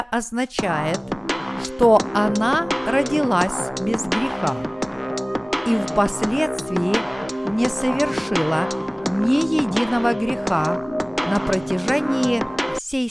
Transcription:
0.59 detuned saw bass C2, ambient pad C4 G4 C5, kick, closed hi-hat
0.69 mid tom
0.94 closed hi-hat, mid tom
1.12 kick, mid tom
1.29 snare, closed hi-hat
1.39 mid tom
1.57 mid tom
1.65 closed hi-hat
1.82 detuned saw bass C2, kick, mid tom
2.00 kick, closed hi-hat, mid tom
2.27 mid tom
2.35 closed hi-hat
2.45 mid tom
2.53 kick
2.71 snare, closed hi-hat, mid tom
2.88 detuned saw bass C2, mid tom
3.06 closed hi-hat
3.16 mid tom
3.23 kick
3.33 mid tom
3.41 detuned saw bass C2, ambient pad D#5, kick, closed hi-hat
3.59 mid tom
3.77 closed hi-hat, mid tom
3.94 kick
4.04 mid tom
4.12 snare, closed hi-hat
4.22 mid tom
4.47 closed hi-hat, mid tom
4.65 kick, mid tom
4.82 detuned saw bass C2, kick, closed hi-hat
4.92 mid tom
5.10 mid tom
5.17 closed hi-hat
5.35 kick, mid tom
5.53 detuned saw bass C2, snare, closed hi-hat, mid tom
5.80 mid tom
5.82 mid tom
5.84 mid tom
5.86 closed hi-hat, mid tom
5.88 mid tom
5.90 mid tom
5.93 mid tom
5.95 mid tom
5.98 mid tom
6.06 detuned saw bass C2, kick
6.23 detuned saw bass C2, ambient pad C5, kick, closed hi-hat
6.33 mid tom
6.59 closed hi-hat, mid tom
6.76 kick, mid tom
6.94 snare, closed hi-hat
7.04 mid tom
7.21 mid tom
7.29 closed hi-hat
7.47 detuned saw bass C2, kick, mid tom
7.65 kick, closed hi-hat, mid tom
7.92 mid tom
8.00 closed hi-hat
8.10 mid tom
8.18 kick
8.35 snare, closed hi-hat, mid tom
8.53 detuned saw bass C2, mid tom
8.71 closed hi-hat
8.80 mid tom
8.88 kick
8.98 mid tom
9.06 detuned saw bass C2, ambient pad D#5, kick, closed hi-hat
9.24 mid tom
9.41 closed hi-hat, mid tom
9.59 kick
9.69 mid tom
9.76 snare, closed hi-hat
9.86 mid tom
10.12 mid tom
10.29 detuned saw bass C2, kick, mid tom
10.47 kick, closed hi-hat
10.57 mid tom
10.65 detuned saw bass A#1, closed hi-hat
10.75 mid tom
11.00 kick, closed hi-hat, mid tom
11.18 snare, closed hi-hat, mid tom
11.21 mid tom
11.24 mid tom
11.27 mid tom
11.30 mid tom
11.33 detuned saw bass G1, closed hi-hat, mid tom
11.45 mid tom
11.53 closed hi-hat
11.63 mid tom
11.70 kick
11.88 detuned saw bass C2, synth texture C4 C5, ambient pad C5, kick, closed hi-hat
11.98 mid tom
12.23 closed hi-hat, mid tom
12.41 kick, mid tom
12.59 snare, closed hi-hat
12.68 mid tom

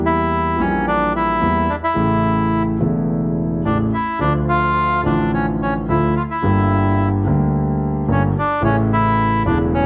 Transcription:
Already playing: grand piano E2 E3 G3 A#3 G4
0.05 bandoneon E4
0.56 grand piano A#1 A#2 E3 G3 A#3
0.61 bandoneon C#4, grand piano G4
0.87 bandoneon D4
1.16 bandoneon E4
1.42 grand piano E2 E3 G3 A#3 G4
1.69 bandoneon D4
1.83 bandoneon E4
1.94 grand piano A1 A2 C#3 E3 A3
1.98 grand piano E4
2.79 grand piano E1 E2 C#3 E3 A3
2.83 grand piano E4
3.65 grand piano A1 A2 C#3 E3 A3 E4, bandoneon D4
3.94 bandoneon E4
4.20 grand piano D2 D3 F3 A3 F4, bandoneon D4
4.49 bandoneon F4
5.04 grand piano A1 A2 D3 F3 A3, bandoneon D4
5.08 grand piano F4
5.34 bandoneon C#4
5.62 bandoneon C#4
5.89 grand piano D2 D3 F3 A3 F4, bandoneon E4
6.16 bandoneon F4
6.30 bandoneon E4
6.42 grand piano G1 G2 D3 G3 A#3 G4
7.26 grand piano D2 D3 G3 A#3 G4
8.08 grand piano G1 G2 D3 G3 A#3 G4, bandoneon C#4
8.39 bandoneon D4
8.60 grand piano A1 A2 C#3 E3 A3
8.64 bandoneon C#4, grand piano E4
8.93 bandoneon E4
9.44 grand piano E1 E2 C#3 E3 A3 E4, bandoneon D4
9.74 bandoneon C#4

